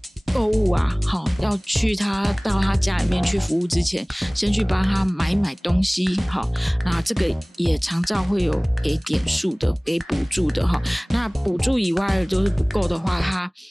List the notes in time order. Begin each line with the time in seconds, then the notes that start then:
0.04 open hi-hat, shaker
0.16 muted fingered electric bass stroke, closed hi-hat, shaker
0.28 G#1, kick, snare, closed hi-hat, shaker
0.41 closed hi-hat, shaker
0.52 G#1, open hi-hat, shaker
0.66 closed hi-hat, shaker
0.77 kick, closed hi-hat, shaker
0.90 closed hi-hat, shaker
1.02 open hi-hat, shaker
1.15 closed hi-hat, shaker
1.26 kick, snare, closed hi-hat, shaker
1.39 C#2, closed hi-hat, shaker
1.51 open hi-hat, shaker
1.64 closed hi-hat, shaker
1.75 C#2, kick, closed hi-hat, shaker
1.89 closed hi-hat, shaker
2.00 open hi-hat, shaker
2.13 muted fingered electric bass stroke, closed hi-hat, shaker
2.25 G#1, kick, snare, closed hi-hat, shaker
2.38 finger snap, closed hi-hat, shaker
2.49 G#1, open hi-hat, shaker
2.63 finger snap, closed hi-hat, shaker
2.74 kick, closed hi-hat, shaker
2.87 closed hi-hat, shaker
2.99 snare, open hi-hat, shaker
3.11 C#2, finger snap, closed hi-hat, shaker
3.23 kick, snare, closed hi-hat, shaker
3.36 G#1, closed hi-hat, shaker
3.48 open hi-hat, shaker
3.61 closed hi-hat, shaker
3.72 D#2, kick, closed hi-hat
3.86 closed hi-hat
3.97 open hi-hat
4.10 finger snap, muted fingered electric bass stroke, closed hi-hat
4.22 C#2, kick, snare, closed hi-hat
4.35 closed hi-hat
4.46 A#1, open hi-hat
4.60 finger snap, closed hi-hat
4.71 kick, closed hi-hat
4.84 finger snap, closed hi-hat
4.96 open hi-hat
5.08 closed hi-hat
5.20 kick, snare, closed hi-hat
5.33 D#2, closed hi-hat
5.45 open hi-hat
5.58 closed hi-hat
5.69 D#2, kick, closed hi-hat
5.82 closed hi-hat
5.94 open hi-hat
6.07 finger snap, muted fingered electric bass stroke, closed hi-hat
6.18 C#2, kick, snare, closed hi-hat
6.31 closed hi-hat
6.43 A#1, open hi-hat
6.56 finger snap, closed hi-hat
6.67 kick, closed hi-hat
6.81 finger snap, closed hi-hat
6.92 snare, open hi-hat
7.05 closed hi-hat
7.17 kick, snare, closed hi-hat
7.29 D#2, closed hi-hat
7.42 open hi-hat
7.55 closed hi-hat
7.66 D#2, kick, closed hi-hat
7.79 closed hi-hat
7.91 open hi-hat
8.03 finger snap, muted fingered electric bass stroke, closed hi-hat
8.15 C#2, kick, snare, closed hi-hat
8.28 closed hi-hat
8.40 A#1, open hi-hat
8.53 finger snap, closed hi-hat
8.64 kick, closed hi-hat
8.78 finger snap, closed hi-hat
8.89 open hi-hat
9.02 closed hi-hat
9.13 kick, snare, closed hi-hat
9.26 D#2, closed hi-hat
9.38 open hi-hat
9.51 closed hi-hat
9.63 D#2, kick, closed hi-hat
9.76 closed hi-hat
9.87 open hi-hat
10.00 finger snap, muted fingered electric bass stroke, closed hi-hat
10.12 C#2, kick, snare, closed hi-hat
10.25 closed hi-hat
10.36 A#1, open hi-hat
10.49 finger snap, closed hi-hat
10.61 kick, closed hi-hat
10.74 finger snap, closed hi-hat
10.86 snare, open hi-hat
10.99 closed hi-hat
11.10 kick, snare, closed hi-hat
11.24 closed hi-hat
11.35 C#2, open hi-hat
11.48 closed hi-hat
11.59 C#2, kick, closed hi-hat, shaker
11.73 closed hi-hat, shaker
11.84 open hi-hat, shaker
11.97 finger snap, muted fingered electric bass stroke, closed hi-hat, shaker
12.08 G#1, kick, snare, closed hi-hat, shaker
12.22 closed hi-hat, shaker
12.33 G#1, open hi-hat, shaker
12.46 finger snap, closed hi-hat, shaker
12.58 kick, closed hi-hat, shaker
12.71 finger snap, closed hi-hat, shaker
12.82 open hi-hat, shaker
12.95 closed hi-hat, shaker
13.07 kick, snare, closed hi-hat, shaker
13.20 C#2, closed hi-hat, shaker
13.32 open hi-hat, shaker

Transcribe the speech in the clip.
购物啊，好，要去他到他家里面去服务之前，先去帮他买买东西，好，那这个也常照会有给点数的，给补助的哈。那补助以外就是不够的话，他